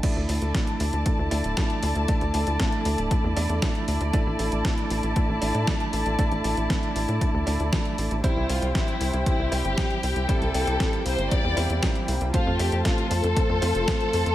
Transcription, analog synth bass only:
X:1
M:4/4
L:1/16
Q:1/4=117
K:Dm
V:1 name="Analog synth bass" clef=bass
z D,, D,, D,, z2 D,, D,, z D,, D,, D,,, z2 D,, D,, | z D,, D,, D,, z2 D,, D,,, z E,, E,, E,, z2 D,, D,, | z A,,, A,,, A,,, z2 A,,, A,,, z A,,, A,,, A,, z2 A,,, A,,, | z A,,, A,,, A,,, z2 A,,, A,, z D,, D,, D,, z2 A,,, A,,, |
z C,, C,, C,, z2 C,, C,, z C,, C,, G,,, z2 C,, C,, | z C,, C,, C,, z2 C,, G,,, z E,, E,, E,, z2 C,, C,, | z F,, F,, F,, z2 F,, F,, z F,, F,, F,,, z2 F,, F,, |]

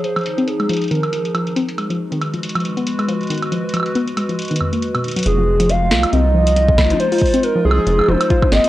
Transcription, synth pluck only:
X:1
M:4/4
L:1/16
Q:"Swing 16ths" 1/4=138
K:Fphr
V:1 name="Synth pluck" clef=bass
z F, z C z A, F, z E, z F, z F, z C z | A, F, z E, z F, z F, z _C z A, F, z E, z | F, z F, z _C z A, F, z E, F,, B, z _C, z G, | z F, z F, F, z F z C z F, z F, z F, F, |
z F z C z F, z F, z F, F, z F z C z |]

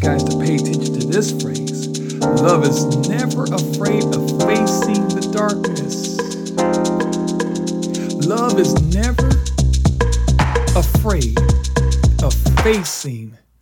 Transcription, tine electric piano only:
X:1
M:4/4
L:1/8
Q:"Swing 16ths" 1/4=110
K:Cm
V:1 name="Tine electric piano"
[E,B,CDG]8 | [D,E,B,CDB]6 [E,B,CDG]2 | [F,A,CEFG]8 | [F,A,CEF]6- [F,A,CEF] [F,A,CEG] |
z8 | z8 |]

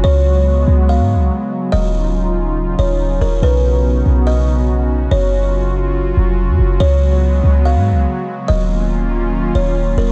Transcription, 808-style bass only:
X:1
M:4/4
L:1/16
Q:1/4=142
K:C#mix
V:1 name="808-style bass" clef=bass
C,,6 C,,3 G,,3/2 C,,3/2 z4 | D,,,8- D,,,2 D,,,4 D,,,2 | B,,,6 B,,,8- B,,,2 | F,,,8- F,,,2 E,,,3 F,, F,,,2 |
C,,6 C,,3 G,,3/2 C,,3/2 z4 | D,,,8- D,,,2 D,,,4 D,,,2 |]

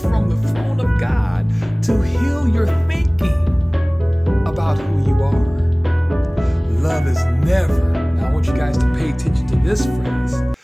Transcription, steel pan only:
X:1
M:4/4
L:1/8
Q:1/4=114
K:Emix
V:1 name="Steel pan"
c3 B4 z | B2 e2 d2 c2 | B3 G3 B d | e2 f e2 d e e |
d B3 z2 B c |]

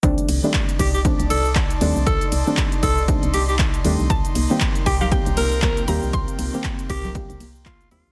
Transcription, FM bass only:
X:1
M:4/4
L:1/16
Q:"Swing 16ths" 1/4=118
K:Cdor
V:1 name="FM bass" clef=bass
C,, z C,, z3 C,,3 C,, C,,4 E,, C,, | C,, z C,, z3 C,,3 C,, C,,4 E,, C,, | C,, z C,, z3 C,,3 C,, C,,4 E,, C,, | C,, z C,, z3 C,,3 C,, C,,4 E,, C,, |]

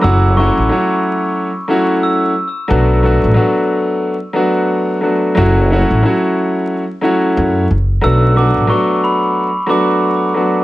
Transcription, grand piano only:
X:1
M:4/4
L:1/8
Q:"Swing 16ths" 1/4=90
K:Bm
V:1 name="Grand piano"
[F,A,CEF] [F,A,CEF] [F,A,CEF]2 z [F,A,CEF]2 z | [F,A,B,DF] [F,A,B,DF] [F,A,B,DF]2 z [F,A,B,DF]2 [F,A,B,DF] | [F,A,CEF] [F,A,CEF] [F,A,CEF]2 z [F,A,CEF]2 z | [F,A,B,DF] [F,A,B,DF] [F,A,B,DF]2 z [F,A,B,DF]2 [F,A,B,DF] |]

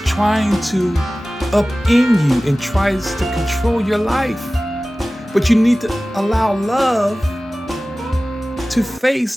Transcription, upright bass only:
X:1
M:4/4
L:1/8
Q:"Swing" 1/4=134
K:Fmix
V:1 name="Upright bass" clef=bass
F,,2 E,,2 D,, z _D,,2 | C,, z B,,,2 A,,,2 C,,2 | F,,2 D,,2 F,, z A,,2 | B,,2 _A,,2 A,,2 G,,2 |
F,,2 E,,2 C,,2 B,,,2 |]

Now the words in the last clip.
trying to up in you and tries to control your life. But you need to allow love to face